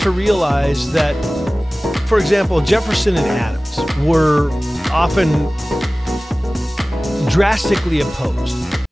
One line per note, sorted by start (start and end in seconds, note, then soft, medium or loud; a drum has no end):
0.00 1.43 B3 medium
0.00 1.45 C#4 medium
0.00 1.45 E6 medium
0.00 kick loud
0.00 clap loud
0.00 shaker soft
0.15 tambourine soft
0.26 0.35 B1 medium
0.26 0.34 G#3 medium
0.26 0.34 C#4 medium
0.26 0.34 D#4 medium
0.26 0.34 E4 medium
0.26 0.34 B4 medium
0.26 open hi-hat loud
0.26 shaker medium
0.39 tambourine medium
0.39 shaker soft
0.50 0.89 B2 medium
0.50 kick loud
0.50 tambourine medium
0.50 shaker soft
0.63 0.70 G#3 medium
0.63 0.70 C#4 medium
0.63 0.70 D#4 medium
0.63 0.70 E4 medium
0.63 0.70 B4 medium
0.63 tambourine soft
0.63 high conga medium
0.63 shaker soft
0.74 open hi-hat loud
0.74 shaker medium
0.87 0.95 F#2 medium
0.87 tambourine medium
0.87 shaker soft
0.98 kick loud
0.98 clap loud
0.98 shaker soft
1.11 1.19 B1 medium
1.11 1.44 G#3 medium
1.11 1.44 C#4 medium
1.11 1.44 D#4 medium
1.11 1.44 E4 medium
1.11 1.44 B4 loud
1.11 tambourine soft
1.23 1.32 B1 loud
1.23 open hi-hat loud
1.23 high conga loud
1.23 low conga medium
1.23 shaker medium
1.35 1.43 E2 medium
1.35 tambourine medium
1.35 shaker soft
1.47 1.56 B1 loud
1.47 1.60 G#3 medium
1.47 1.60 C#4 medium
1.47 1.60 E4 medium
1.47 3.39 E4 medium
1.47 1.60 F#4 medium
1.47 1.60 A#4 loud
1.47 3.39 A#4 medium
1.47 3.39 F#5 loud
1.47 kick loud
1.47 tambourine medium
1.47 shaker soft
1.60 tambourine soft
1.71 open hi-hat loud
1.71 low conga medium
1.71 shaker medium
1.84 1.92 B1 medium
1.84 1.91 G#3 medium
1.84 1.91 C#4 medium
1.84 1.91 E4 medium
1.84 1.91 F#4 medium
1.84 1.91 A#4 loud
1.84 tambourine medium
1.84 high conga loud
1.84 shaker soft
1.95 kick loud
1.95 clap loud
1.95 tambourine medium
1.95 shaker soft
2.08 tambourine soft
2.08 shaker soft
2.19 2.28 B1 medium
2.19 2.27 G#3 medium
2.19 2.28 C#4 medium
2.19 2.28 E4 medium
2.19 2.28 F#4 medium
2.19 2.28 A#4 medium
2.19 clap soft
2.19 open hi-hat loud
2.19 shaker medium
2.32 tambourine medium
2.32 shaker soft
2.44 kick loud
2.44 shaker soft
2.56 2.64 G#3 medium
2.56 2.64 C#4 medium
2.56 2.64 E4 medium
2.56 2.64 F#4 medium
2.56 2.64 A#4 medium
2.56 tambourine soft
2.56 high conga medium
2.56 shaker soft
2.68 2.77 B2 medium
2.68 kick medium
2.68 open hi-hat loud
2.68 shaker medium
2.81 muted fingered electric bass stroke soft
2.81 tambourine medium
2.81 shaker soft
2.92 3.01 B2 medium
2.92 3.00 G#3 loud
2.92 3.00 C#4 medium
2.92 3.00 E4 medium
2.92 3.00 F#4 medium
2.92 3.01 A#4 loud
2.92 kick loud
2.92 clap loud
2.92 shaker soft
3.05 tambourine soft
3.05 shaker soft
3.16 3.25 B2 medium
3.16 3.27 G#3 loud
3.16 3.27 C#4 loud
3.16 3.27 E4 medium
3.16 3.27 F#4 medium
3.16 3.28 A#4 loud
3.16 open hi-hat loud
3.16 high conga medium
3.16 shaker medium
3.29 3.37 B2 medium
3.29 3.36 G#3 medium
3.29 3.36 C#4 medium
3.29 3.36 E4 medium
3.29 3.37 F#4 medium
3.29 3.37 G#4 loud
3.29 tambourine medium
3.29 shaker soft
3.40 3.49 B1 loud
3.40 3.53 B3 medium
3.40 7.00 B3 medium
3.40 3.53 C#4 medium
3.40 5.08 D#4 medium
3.40 3.54 D#4 medium
3.40 3.54 F#4 medium
3.40 3.54 A#4 loud
3.40 7.00 A#5 medium
3.40 kick loud
3.40 tambourine medium
3.40 shaker soft
3.53 tambourine soft
3.65 open hi-hat loud
3.65 shaker medium
3.77 3.85 B1 medium
3.77 3.85 B3 medium
3.77 3.85 C#4 medium
3.77 3.85 D#4 medium
3.77 3.85 F#4 medium
3.77 3.85 A#4 loud
3.77 tambourine medium
3.77 high conga loud
3.77 shaker soft
3.89 kick loud
3.89 clap loud
3.89 shaker soft
4.02 tambourine soft
4.13 4.22 B1 medium
4.13 4.21 B3 medium
4.13 4.21 C#4 medium
4.13 4.21 D#4 medium
4.13 4.21 F#4 medium
4.13 4.21 A#4 medium
4.13 open hi-hat loud
4.13 shaker medium
4.26 tambourine medium
4.26 shaker soft
4.37 4.76 B2 medium
4.37 kick loud
4.37 shaker soft
4.50 4.57 B3 medium
4.50 4.57 C#4 medium
4.50 4.57 D#4 medium
4.50 4.57 F#4 medium
4.50 4.57 A#4 medium
4.50 tambourine soft
4.50 high conga medium
4.50 shaker soft
4.62 open hi-hat loud
4.62 shaker medium
4.74 4.82 F#2 medium
4.74 tambourine medium
4.74 shaker soft
4.86 kick loud
4.86 clap loud
4.86 tambourine medium
4.86 shaker soft
4.98 5.06 F#1 medium
4.98 5.31 G#3 medium
4.98 5.31 B3 medium
4.98 5.31 D#4 medium
4.98 5.31 F#4 medium
4.98 5.32 A#4 loud
4.98 tambourine soft
5.10 5.19 B1 loud
5.10 7.02 F#4 medium
5.10 open hi-hat loud
5.10 high conga medium
5.10 low conga medium
5.10 shaker medium
5.23 5.31 D#2 medium
5.23 tambourine medium
5.23 shaker soft
5.34 5.43 B1 loud
5.34 5.47 G#3 medium
5.34 5.47 B3 medium
5.34 5.47 D#4 medium
5.34 5.47 F#4 medium
5.34 5.47 A#4 loud
5.34 kick loud
5.34 tambourine medium
5.34 shaker soft
5.48 tambourine soft
5.58 open hi-hat loud
5.58 low conga medium
5.58 shaker medium
5.71 5.79 B1 medium
5.71 5.78 G#3 medium
5.71 5.78 B3 medium
5.71 5.78 D#4 medium
5.71 5.78 F#4 medium
5.71 5.78 A#4 loud
5.71 tambourine medium
5.71 high conga medium
5.71 shaker soft
5.82 kick loud
5.82 clap loud
5.82 tambourine medium
5.82 shaker soft
5.96 tambourine soft
6.06 6.15 B1 medium
6.06 6.15 G#3 medium
6.06 6.15 B3 medium
6.06 6.15 D#4 medium
6.06 6.15 F#4 medium
6.06 6.15 A#4 medium
6.06 clap soft
6.06 open hi-hat loud
6.06 shaker medium
6.19 tambourine medium
6.19 shaker soft
6.31 kick loud
6.31 shaker soft
6.43 6.51 G#3 medium
6.43 6.51 B3 medium
6.43 6.51 D#4 medium
6.43 6.51 F#4 medium
6.43 6.51 A#4 medium
6.43 tambourine soft
6.43 high conga medium
6.43 shaker soft
6.55 6.64 B2 medium
6.55 kick medium
6.55 open hi-hat loud
6.55 shaker medium
6.68 muted fingered electric bass stroke soft
6.68 tambourine medium
6.68 shaker soft
6.79 6.96 B1 medium
6.79 kick loud
6.79 clap loud
6.79 shaker soft
6.92 7.25 G#3 medium
6.92 7.25 C#4 medium
6.92 7.25 D#4 medium
6.92 7.25 E4 medium
6.92 7.25 B4 loud
6.92 tambourine soft
7.03 7.12 B1 medium
7.03 8.86 C#4 medium
7.03 8.86 B4 medium
7.03 8.86 E6 medium
7.03 open hi-hat loud
7.03 high conga medium
7.03 shaker medium
7.16 tambourine medium
7.16 shaker soft
7.27 7.36 B1 loud
7.27 7.40 G#3 loud
7.27 7.40 C#4 medium
7.27 7.40 D#4 medium
7.27 7.41 E4 medium
7.27 7.41 B4 loud
7.27 kick loud
7.27 shaker soft
7.41 tambourine soft
7.52 open hi-hat loud
7.52 shaker medium
7.64 7.72 B1 medium
7.64 7.72 G#3 medium
7.64 7.72 C#4 medium
7.64 7.72 D#4 medium
7.64 7.72 E4 medium
7.64 7.72 B4 loud
7.64 tambourine medium
7.64 high conga medium
7.64 shaker soft
7.76 kick loud
7.76 clap loud
7.76 tambourine medium
7.76 shaker soft
7.89 tambourine soft
8.00 8.09 B1 medium
8.00 8.08 G#3 medium
8.00 8.08 C#4 medium
8.00 8.08 D#4 medium
8.00 8.08 E4 medium
8.00 8.09 B4 medium
8.00 open hi-hat medium
8.00 shaker medium
8.12 tambourine medium
8.12 shaker soft
8.24 8.63 B2 medium
8.24 kick loud
8.24 tambourine medium
8.24 shaker soft
8.37 8.44 G#3 medium
8.37 8.44 C#4 medium
8.37 8.44 D#4 medium
8.37 8.44 E4 medium
8.37 8.45 B4 loud
8.37 tambourine soft
8.37 high conga medium
8.37 shaker soft
8.49 open hi-hat loud
8.49 shaker medium
8.61 8.69 F#2 medium
8.61 tambourine medium
8.61 shaker soft
8.73 kick loud
8.73 clap loud
8.73 shaker soft